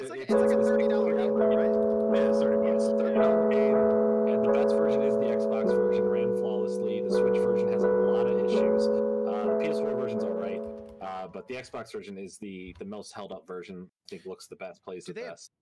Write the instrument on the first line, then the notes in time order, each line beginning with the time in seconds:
tine electric piano
0.29 A3 G#4 B4
0.34 C#5
1.36 A3 G#4 B4
1.41 E5
2.09 A3 G#4 B4
2.14 C#5
3.16 A3 G#4 B4
3.20 E5
3.71 A3 G#4 B4
3.75 E5
4.44 A3 G#4 B4
4.49 C#5
5.64 G3 F#4 A4
5.69 B4
7.10 G3 F#4 A4
7.15 B4
7.79 G3 F#4 A4
7.84 B4
8.52 A3 G#4 B4
8.57 C#5
9.43 A3 G#4 B4
9.48 E5
10.14 A3 G#4 B4
10.20 C#5
11.06 E5 C#6
11.23 B5
11.40 C#5 A5
11.61 B4 G#5